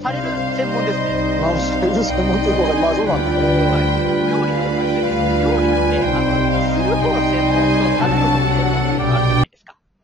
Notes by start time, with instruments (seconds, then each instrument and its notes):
Already playing: harp G2 D3 G3 D4 B4
0.05 double bass section C2, harp C3, cello section C3, french horn section G3 D#4, bassoon G3, clarinet D#4, oboe C5, violin section C5 F5, flute section F5
0.40 harp C4
0.57 viola section G3 D#4
0.74 harp G3, violin section D#5, flute section D#5
1.08 double bass section C2, cello section C3, harp D#4
1.41 harp C5, violin section F5, flute section F5
1.58 viola section G3 D#4
1.75 harp G4
2.07 double bass section C2, cello section C3, bassoon G3, clarinet D#4, harp C5, oboe C5, violin section D#5 G5, flute section G5
2.41 harp D#4
2.55 viola section G3 D#4, violin section G#5, flute section G#5
2.74 harp G3
3.05 double bass section D2, harp D3, cello section D3, bassoon G3, viola section G3 F4, french horn section F4, clarinet F4, oboe B4, violin section D5 G5, flute section G5
3.38 harp D4
3.55 viola section G3 F4, violin section C5
3.70 harp G3
4.04 double bass section D2, cello section D3, harp F4, violin section B4
4.28 violin section G#5, flute section G#5
4.38 harp B4
4.53 viola section G3 F4, violin section F5, flute section F5
4.71 harp G4
4.78 violin section G5, flute section G5
5.04 double bass section D2, cello section D3, bassoon G3, clarinet F4, harp B4, oboe B4, violin section F5, flute section F5
5.38 harp F4
5.53 viola section G3 F4, flute section G#5, violin section G#5
5.71 harp G3
6.03 double bass section C2, harp C3, cello section C3, french horn section G3 D#4, bassoon G3, clarinet D#4, oboe C5, violin section C5 G5, flute section G5
6.36 harp C4
6.51 viola section G3 D#4, violin section F5, flute section F5
6.76 violin section G#5, flute section G#5
7.01 double bass section C2, cello section C3, bassoon G3, harp D#4, clarinet D#4, oboe C5, violin section D#5 G5, flute section G5
7.32 harp C5
7.49 viola section G3 D#4, violin section G#5, flute section G#5
7.66 harp G4
7.99 double bass section C2, harp C3, cello section C3, french horn section F#3 D4, viola section F#3 D4, bassoon F#3, clarinet D4, violin section F#4 A5, oboe A4, flute section A5
8.33 harp F#3
8.50 viola section F#3 D4, flute section F#5, violin section F#5
8.65 harp D4 A4
8.98 double bass section B1, harp B2, cello section B2, bassoon G3, french horn section G3, clarinet D4, violin section G4 G5, oboe D5, flute section G5
9.31 harp B3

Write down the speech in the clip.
される専門ですね。なるされる専門っていう方が、まあそうなんだ。はい料理と同じですよ。料理って、あの、する方専門と食べる方専門っていうのがあるじゃないですか。